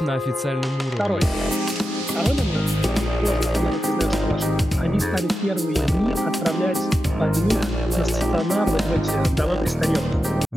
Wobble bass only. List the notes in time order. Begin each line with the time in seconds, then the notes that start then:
1.22 F1
2.84 A#1
4.00 G#1
5.75 C2
5.88 F1
7.50 A#1
8.67 G#1
9.37 G#1